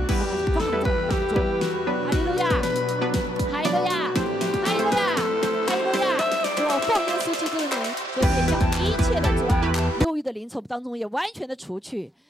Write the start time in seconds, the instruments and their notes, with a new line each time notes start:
Already playing: alto saxophone F#4
0.09 supersaw synth E2 E3 G4 B4, synth pluck G3 B3 E4 B4, alto saxophone G4, kick, snare, crash, riser
0.47 kick
0.60 alto saxophone A4, snare
0.72 synth pluck G3 B3 E4 B4
0.85 alto saxophone B4, kick
1.10 alto saxophone G4, kick, snare
1.36 synth pluck G3 B3 E4 B4, kick
1.61 alto saxophone F#4, snare
1.87 supersaw synth B2 F#3 D4, synth pluck F#3 B3 D4 B4
2.12 alto saxophone F#4, kick, snare, closed hi-hat
2.38 alto saxophone B4, closed hi-hat
2.50 synth pluck F#3 B3 D4 B4, kick, closed hi-hat
2.63 alto saxophone B4, snare, closed hi-hat
2.76 closed hi-hat
2.89 closed hi-hat
3.01 synth pluck F#3 B3 D4 B4
3.14 kick, snare, closed hi-hat
3.39 kick, closed hi-hat
3.65 synth pluck F#3 B3 D4 D5, snare, closed hi-hat
3.90 alto saxophone F#4, closed hi-hat
4.15 supersaw synth A2 A3 E4 C5, synth pluck A3 C4 E4 C5, alto saxophone G4, kick, snare, closed hi-hat
4.41 snare, closed hi-hat
4.54 kick, closed hi-hat
4.66 alto saxophone A4, snare, clap, closed hi-hat
4.79 synth pluck A3 C4 E4 C5, closed hi-hat
4.92 alto saxophone B4, kick, snare, closed hi-hat
5.17 alto saxophone A4, kick, snare, closed hi-hat
5.42 synth pluck A3 C4 E4 C5, kick, snare, closed hi-hat
5.68 alto saxophone C5, snare, clap, closed hi-hat
5.93 supersaw synth C3 G3 E4 C5, synth pluck G3 C4 E4 C5, snare, open hi-hat
6.19 alto saxophone E5, kick, snare, closed hi-hat
6.32 snare
6.44 alto saxophone D5, snare, closed hi-hat
6.57 synth pluck G3 C4 E4 C5, kick, snare, closed hi-hat
6.70 alto saxophone E5, snare, clap, closed hi-hat
6.82 snare, closed hi-hat
6.95 kick, snare, closed hi-hat
7.08 synth pluck G3 C4 E4 C5, snare
7.20 kick, snare, closed hi-hat
7.33 snare
7.46 kick, snare, closed hi-hat
7.59 snare
7.71 synth pluck G3 C4 E4 C5, snare, clap, closed hi-hat
7.84 snare
7.97 closed hi-hat
8.22 slap bass E2, supersaw synth E3 E4 G4 B4, synth pluck E4 G4 B4, flute G5, kick, closed hi-hat, crash, impact
8.47 synth pluck E4 G4 B4, closed hi-hat
8.61 slap bass E2, flute A5, kick, closed hi-hat
8.73 clap, closed hi-hat
8.86 closed hi-hat
8.98 slap bass E2, synth pluck E4 G4 B4, flute B5, kick, closed hi-hat
9.24 synth pluck E4 G4 A4, kick, closed hi-hat
9.50 slap bass E2, flute G5, kick, closed hi-hat
9.62 synth pluck E4 G4 B4
9.75 flute A5, clap, closed hi-hat
10.00 slap bass B1, supersaw synth B3 D4 F#4, synth pluck D4 F#4 B4, flute B5, open hi-hat